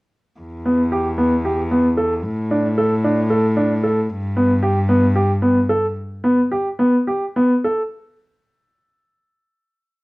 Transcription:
0.40 E2
0.66 B3
0.92 G4
1.18 B3
1.45 G4
1.71 B3
1.97 A4
2.25 A2
2.51 D4
2.78 A4
3.04 D4
3.30 A4
3.57 D4
3.84 A4
4.10 G2
4.37 B3
4.63 G4
4.89 B3
5.15 G4
5.42 B3
5.69 A4
6.24 B3
6.51 G4
6.79 B3
7.07 G4
7.36 B3
7.65 A4

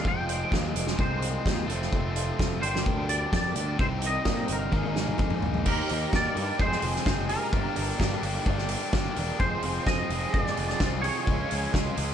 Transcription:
0.02 F1 F2 C3 F3 G#3 C4 F4, kick
0.08 G5
0.29 closed hi-hat
0.52 D#2, kick, snare
0.75 F1, closed hi-hat
0.87 snare
0.97 C2 G#3 C4 F4 C5, kick
1.22 closed hi-hat
1.45 D#2, kick, snare
1.66 F1 F2 C3 F3 A3 C4 F4, closed hi-hat
1.82 snare
1.93 F1, kick
2.16 closed hi-hat
2.39 F1, kick, snare
2.60 G1 G2 D3 G3 A#3 D4 G4 C5, closed hi-hat
2.75 snare
2.86 D2, kick
3.09 D5, closed hi-hat
3.33 F2 D5, kick, snare
3.56 D2 D4 G4, closed hi-hat
3.60 A#3
3.76 C2 C3 G3 C4 D#4 G4 C5, kick
4.02 closed hi-hat
4.06 D#5
4.25 A#2, kick, snare
4.48 G1, closed hi-hat
4.53 A#4
4.70 G#1 G#3 A#3 D#4 G#4, kick, high tom
4.83 high tom
4.96 snare
5.07 mid tom
5.18 F2, kick, mid tom
5.30 mid tom
5.42 A#1, floor tom
5.54 floor tom
5.65 D#2 D#3 A#3 D#4 G4 A#4, kick, crash
5.70 G4
5.87 D#2 D#3 A#3 D#4 G4, open hi-hat
6.11 D#2 D#3 A#3 D#4 G4 A#4, kick, snare
6.16 D5
6.33 G2 D#3 A#3 D#4 G4, open hi-hat
6.59 F1 F2 C3 F3 G#3 C4 G#4 C5, kick
6.72 snare
6.81 F1 F2 C3 F3 G#3 C4 G#4, open hi-hat
6.96 snare
7.04 F#1 F2 C3 F3 G#3 C4 G#4, kick, snare
7.28 F2 C3 F3 G#3 C4 G4 G#4 A#4, open hi-hat
7.51 G1 G2 D3 G3 A#3 D4 G4, kick
7.75 G1 G2 D3 G3 A#3 D4 G4, open hi-hat
7.97 G1 G2 D3 G3 A#3 D4 G4, kick, snare
8.21 G1 G2 D3 G3 A#3 D4 G4, open hi-hat
8.44 G1 G2 D3 G3 A#3 D4 G4, kick
8.58 snare
8.68 G2 D3 G3 A#3 D4 G4, open hi-hat
8.91 G1 G2 D3 G3 A#3 D4 G4, kick, snare
9.14 E1 G2 D3 G3 A#3 D4 G4, open hi-hat
9.37 F1 F2 C3 F3 G#3 C4 G#4 C5, kick
9.42 F4 G#4
9.62 F1 F2 C3 F3 G#3 C4 F4 G#4, open hi-hat
9.83 F1 F2 C3 F3 C5 D#5, kick, snare
9.87 G#3 C4 F4 G#4
10.10 F1 F2 C3 F3 G#3 C4 F4 G#4, open hi-hat
10.30 F1 F2 C3 F3 G#3 C4 G#4 D#5, kick
10.35 F4
10.44 D5, snare
10.56 F1 F2 C3 F3 G#3 C4 F4 G#4, open hi-hat
10.69 snare
10.78 C2 F2 C3 F3 G#3 C4 G#4, kick, snare
10.82 F4
11.01 F2 C3 F3 G#3 C4 F4 G#4 C#5, open hi-hat
11.23 C#3 F3 G#3 C#4 F4
11.27 C#2, kick
11.48 C#3 F3 G#3 C#4 F4, open hi-hat
11.52 C#2
11.71 C#2 C#3 F3 G#3 C#4 F4, kick, snare
11.94 C#2 C#3 F3 G#3 C#4 F4, open hi-hat

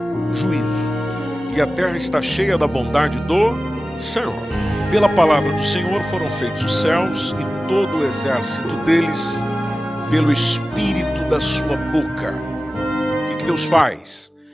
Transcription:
Already playing: A#2 F3 A#3 C#4 F4 A#4 C#5 F5
0.11 A#1 A#2 F#3 D#4 A#4 C#5 F#5
0.36 C#3 F#3
0.47 G#3
0.59 A#3 F#4
0.81 F#3 A#4 F#5
1.06 F#4 A#4
1.19 C#4
1.30 A#4
1.53 C#2 F3 C4 A#4 F#5
1.77 A#3 F#4
1.91 F#3
2.02 F#3 A#3
2.27 D#2 D#3 G3 A#3 A#4 D#5 G5
2.53 A#2 D#4
2.78 A#3 G4
3.03 G4 A#4
3.27 G4 A#4
3.40 C4 C5 C6
3.52 G4 A#4
3.76 A#3 G4 A#4 A#5
4.01 A#3 G4
4.27 A#2 A#3
4.49 G#1 G#2 G#3 A#3 C4 G#4 C5 G#5 A#6, concert bass drum, crash
4.67 D#3 C4 A#4
4.84 C3 A#3 G#4 A#4
5.03 C4 G#4 A#4
5.20 G#1 G#2 D#3 A#3 G#4 A#4
5.36 C4 A#4 D#5
5.53 A#3 G#4 G#5
5.71 C4 A#4 A#5
5.89 G#1 G#2 D#3 A#3 D#4 G#4 C5 D#5 G#5
6.07 C4 A#4
6.24 A#3 G#4
6.41 C4 A#4
6.60 G#1 G#2 C3 C4 F4 C5 F5 F6
6.77 G#3 C4 G#4
6.94 F4
7.11 C4 F4 G#4
7.27 G#1 G#2 C3 G#3 C4 F4 C5 D#5
7.44 C4 F4 G#4
7.60 C4 F4 C5 F5 C6
7.77 C4 G#4 C6
7.94 G#1 G#2 A#3 F4 A#4 C#5 F5 A#5
8.12 C4 G#4 C5
8.29 F4 C5
8.46 C4 G#4
8.63 A#1 A#2 G#3 A#3 C#4 F4 G#4 C#5 G#5
8.80 F3 C#4 G#4
8.97 A#3 F4
9.15 C#4 F4 G#4
9.30 A#1 A#2 F3 A#3 F4 C#5
9.48 C#4 G#4 A#4
9.66 A#3 F4 F5
9.83 C#4 G#4 C#6
10.00 A#1 A#2 F3 A#3 F4 F5
10.17 C#4 G#4 C#5
10.35 A#3 F4
10.51 A#3 C#4 G#4
10.68 C2 C3 D#3 D#4 D#5 G6
10.86 C4 G4
11.02 G3 D#4
11.20 C4 D#4 G4
11.36 C2 G2 C3 D#3 D#4 G4 D#5
11.54 C4 G4
11.70 D#4 A#4 D#5
11.87 C4 G4 C6
12.05 C2 C3 D#4 C5 D#5
12.22 C4 G4
12.38 D#4
12.55 G3 C4 G4
12.72 G#1 G#2 A#3 D#4 C5 F5 C6 A#6
12.77 C4
12.90 D#3
13.07 G#1 G#2 A#3 D#4
13.11 D#5
13.41 G#1 G#2 D#3 A#3 D#4 A#4 C5 A#5 A#6
13.59 A#4
13.74 G#1 G#2 A#3 D#4 D#5

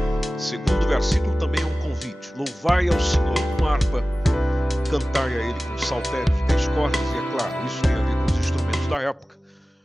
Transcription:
Already playing: D1 D3 A3 E4 F#4 C5
0.23 closed hi-hat
0.66 G1 G3 D4 F4 A4 B4, kick, closed hi-hat
1.12 D2, kick, closed hi-hat
1.57 cross-stick, closed hi-hat
2.01 closed hi-hat
2.46 closed hi-hat
2.69 D2, kick
2.90 G3 D4 F4 A4 B4 F5, kick, closed hi-hat
3.14 G5, kick
3.36 G5, cross-stick, closed hi-hat
3.59 G1, kick
3.81 kick, closed hi-hat
4.25 C2 C3 G3 C4 D4 E4 A4 B4, kick, closed hi-hat
4.33 B4
4.71 closed hi-hat
4.85 closed hi-hat
5.01 closed hi-hat
5.15 D2, cross-stick, closed hi-hat
5.60 closed hi-hat
5.72 C2
5.82 cross-stick
6.05 closed hi-hat
6.27 C2, kick
6.49 C3 C4 D4 E4 B4, kick, closed hi-hat
6.94 cross-stick, closed hi-hat
7.39 closed hi-hat
7.83 C2 C3 C4 D4 E4 C5, kick, closed hi-hat
8.28 E2, kick, closed hi-hat
8.43 closed hi-hat
8.58 closed hi-hat
8.73 cross-stick, closed hi-hat

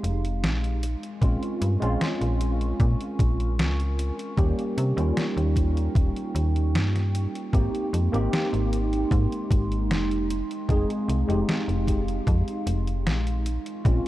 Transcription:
Already playing: G#3 C4 D#4 G4 G#4 F5 C6
0.03 F1, closed hi-hat
0.25 closed hi-hat
0.43 A#1, snare, closed hi-hat
0.64 closed hi-hat
0.83 F4 A#4 G#5 C#6, closed hi-hat
1.03 closed hi-hat
1.21 A#1 G#3 C4 C#4 F4, kick, closed hi-hat
1.43 closed hi-hat
1.61 G2, closed hi-hat
1.80 A#1 G#3 C4 C#4 F4, closed hi-hat
2.01 snare, closed hi-hat
2.21 A#1, closed hi-hat
2.41 closed hi-hat
2.61 closed hi-hat
2.80 A#2, kick, closed hi-hat
3.00 closed hi-hat
3.19 A#1, kick, closed hi-hat
3.40 closed hi-hat
3.59 C#2, snare, closed hi-hat
3.80 closed hi-hat
3.99 closed hi-hat
4.19 closed hi-hat
4.37 D#2 G3 A#3 C#4 D#4 G4 G5, kick, closed hi-hat
4.59 closed hi-hat
4.78 C3, closed hi-hat
4.97 D#2 G3 A#3 C#4 F4, closed hi-hat
5.17 snare, closed hi-hat
5.37 D#2, closed hi-hat
5.56 kick, closed hi-hat
5.77 closed hi-hat
5.95 D#1, kick, closed hi-hat
6.16 closed hi-hat
6.35 D#2, closed hi-hat
6.56 closed hi-hat
6.74 G2, snare, closed hi-hat
6.96 snare, closed hi-hat
7.15 closed hi-hat
7.35 closed hi-hat
7.53 G#1 G#3 A#3 C4 D#4 G4 C6, kick, closed hi-hat
7.75 closed hi-hat
7.93 F2, closed hi-hat
8.12 G#1 A#3 C4 D#4 G4, closed hi-hat
8.33 snare, closed hi-hat
8.53 G#1, closed hi-hat
8.73 closed hi-hat
8.93 closed hi-hat
9.11 G#2, kick, closed hi-hat
9.32 closed hi-hat
9.50 G#1, kick, closed hi-hat
9.72 closed hi-hat
9.90 F1, snare, closed hi-hat
10.11 closed hi-hat
10.30 F5, closed hi-hat
10.51 closed hi-hat
10.69 F1 G#3 C4 D#4 G#4, kick, closed hi-hat
10.90 closed hi-hat
11.08 C2, closed hi-hat
11.27 F1 G#3 C4 D#4 G4, closed hi-hat
11.49 snare, closed hi-hat
11.68 F1, closed hi-hat
11.88 kick, closed hi-hat
12.08 closed hi-hat
12.27 F2, kick, closed hi-hat
12.48 closed hi-hat
12.67 F1, closed hi-hat
12.87 closed hi-hat
13.06 A#1, snare, closed hi-hat
13.27 closed hi-hat
13.46 F4 A#4 G#5 C#6, closed hi-hat
13.66 closed hi-hat
13.84 A#1 G#3 C4 C#4 F4, kick, closed hi-hat

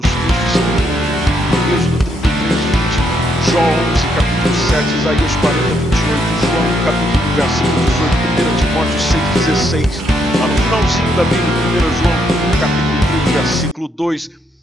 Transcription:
0.04 E1 E2 B2 E3, kick, open hi-hat
0.29 A#1 A#2 F3 A#3, kick, open hi-hat
0.54 snare, open hi-hat
0.78 D2 D3 A3 D4, kick, open hi-hat
1.04 open hi-hat
1.17 snare
1.27 G1 G2 D3 G3, kick, open hi-hat
1.50 B1 B2 F#3 B3, snare, open hi-hat
1.76 E1 E2 B2, open hi-hat
2.01 kick, open hi-hat
2.24 D2 D3 A3 D4, kick, open hi-hat
2.50 snare, open hi-hat
2.73 A1 A2 E3 A3, kick, open hi-hat
2.98 E1 E2 B2 E3, kick, open hi-hat
3.11 snare
3.22 open hi-hat
3.45 A#1 A#2 F3 A#3, snare, open hi-hat
3.71 open hi-hat
3.95 E1 E2 B2 E3, kick, open hi-hat
4.20 A#1 A#2 F3 A#3, kick, open hi-hat
4.44 snare, open hi-hat
4.69 D2 D3 A3 D4, kick, crash
5.18 G1 G2 D3 G3, kick, open hi-hat
5.42 B1 B2 F#3 B3, snare, open hi-hat
5.66 E1 E2 B2, snare, open hi-hat
5.92 A1 A2 E3 A3, kick, open hi-hat
6.17 open hi-hat
6.40 A#1 A#2 F3 A#3, snare, open hi-hat
6.66 open hi-hat
6.90 open hi-hat
7.14 G1 G2 D3 G3, kick, open hi-hat
7.38 E1 E2 B2 E3, snare
7.64 snare
7.77 snare
7.87 E1 E2 B2 E3, kick, crash
8.12 A#1 A#2 F3 A#3, kick, open hi-hat
8.37 snare, open hi-hat
8.61 D2 D3 A3 D4, kick, open hi-hat
8.86 open hi-hat
9.00 snare
9.10 G1 G2 D3 G3, kick, open hi-hat
9.34 B1 B2 F#3 B3, snare, open hi-hat
9.59 E1 E2 B2, snare, open hi-hat
9.84 kick, open hi-hat
10.09 D2 D3 A3 D4, kick, open hi-hat
10.33 snare, open hi-hat
10.57 A1 A2 E3 A3, kick, crash
10.82 E1 E2 B2 E3, kick
11.06 open hi-hat
11.30 A#1 A#2 F3 A#3, snare, open hi-hat
11.56 snare, open hi-hat
11.79 E1 E2 B2 E3, kick, open hi-hat
12.04 A#1 A#2 F3 A#3, kick, open hi-hat
12.29 snare, open hi-hat
12.53 D2 D3 A3 D4, kick, crash
13.02 G1 G2 D3 G3, kick, open hi-hat
13.26 B1 B2 F#3 B3, snare, open hi-hat
13.49 E2 B2, open hi-hat
13.53 E1 E2 B2

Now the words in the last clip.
Os textos são inúmeros. Êxodo 33, 20, Jó 11, capítulo 7, Isaías 40, 28, João capítulo 1, versículo 18, 1 Timóteo 6, 16. Lá no finalzinho da Bíblia, 1 João capítulo 3, versículo 2.